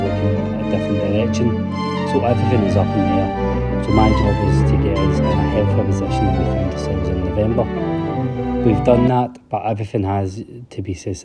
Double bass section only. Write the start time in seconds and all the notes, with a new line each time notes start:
Already playing: G1
1.17 F#1
2.27 G1
3.35 B1
3.89 C2
4.43 C#2
4.97 D2
5.52 G1
6.08 C2
6.65 D2
7.79 G1
8.35 B1
8.90 C2